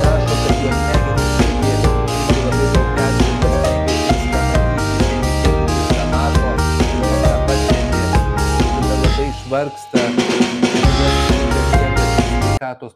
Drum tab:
CC |----------------|----------------|----------------|----------------|
HH |x-o-x-o-x-o-x-o-|x-o-x-o-x-o-x-o-|x-o-x-o-x-o-x-o-|x-o-x-o-x-o-x-o-|
SD |----o-------o---|----o-------o---|----o-------o---|----o-------o---|
BD |o---o---o---o---|o---o---o---o-o-|----o---o---o---|o---o---o---o---|

CC |----------------|x---------------|x---------------|
HH |x-o-x-o-x-o-x-o-|----------------|--o-x-o-x-o-x-o-|
SD |----o-------o---|--------o-ooo-oo|----o-------o---|
BD |o---o---o---o---|o---------------|o---o---o---o---|